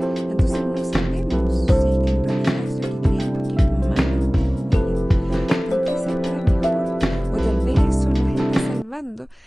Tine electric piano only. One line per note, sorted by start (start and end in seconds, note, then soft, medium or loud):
0.00 0.49 F3 loud
0.00 0.50 C4 medium
0.00 0.51 E4 loud
0.00 0.52 G4 medium
0.00 0.02 A4 medium
0.00 0.39 A4 medium
0.00 1.34 B4 loud
0.00 0.39 C5 medium
0.49 1.04 F3 medium
0.49 1.04 C4 medium
0.49 1.05 E4 medium
0.49 1.05 G4 medium
0.49 1.06 A4 medium
0.54 1.06 C5 medium
1.29 1.57 F3 medium
1.29 1.58 C4 medium
1.29 1.58 E4 medium
1.29 1.58 G4 medium
1.29 1.59 A4 medium
1.34 1.59 B4 medium
1.68 2.06 C3 medium
1.68 2.06 G3 medium
1.68 2.07 D4 medium
1.68 2.07 E4 medium
1.72 2.08 A4 loud
2.25 2.75 C3 medium
2.25 2.75 G3 medium
2.25 2.76 D4 medium
2.25 2.77 E4 medium
2.30 2.77 A4 medium
3.02 3.41 C3 medium
3.02 3.41 G3 medium
3.02 3.42 D4 medium
3.02 3.42 E4 medium
3.07 3.43 A4 medium
3.18 3.56 G5 medium
3.57 3.79 E5 medium
3.82 4.18 C5 medium
3.96 4.60 C3 medium
3.96 4.60 G3 medium
3.96 4.61 C#4 medium
3.96 4.06 D#4 medium
4.00 4.62 A#4 medium
4.05 4.65 E4 medium
4.72 5.10 F3 medium
4.72 5.10 C4 medium
4.72 5.10 E4 medium
4.72 5.11 G4 medium
4.72 5.11 A4 medium
4.76 5.12 B4 medium
5.29 5.79 F3 medium
5.29 5.79 C4 medium
5.29 5.80 E4 medium
5.29 5.80 G4 medium
5.29 5.81 A4 medium
5.34 5.81 B4 medium
6.06 6.44 F3 medium
6.06 6.45 C4 medium
6.06 6.45 E4 medium
6.06 6.46 G4 medium
6.06 6.46 A4 medium
6.10 6.47 D5 medium
6.61 7.13 F3 medium
6.61 7.14 C4 medium
6.61 7.14 E4 medium
6.61 7.14 G4 medium
6.61 7.15 A4 medium
6.65 7.15 B4 medium
7.34 7.63 F3 medium
7.34 7.64 C4 medium
7.34 7.64 E4 medium
7.34 7.65 G4 medium
7.34 7.65 A4 medium
7.39 7.66 B4 medium
7.74 8.13 C3 loud
7.74 8.13 G3 medium
7.74 8.14 D4 medium
7.74 8.14 E4 medium
7.78 8.15 A4 loud
8.35 8.82 C3 medium
8.35 8.82 G3 medium
8.35 8.82 D4 medium
8.35 8.82 E4 medium
8.40 8.82 A4 medium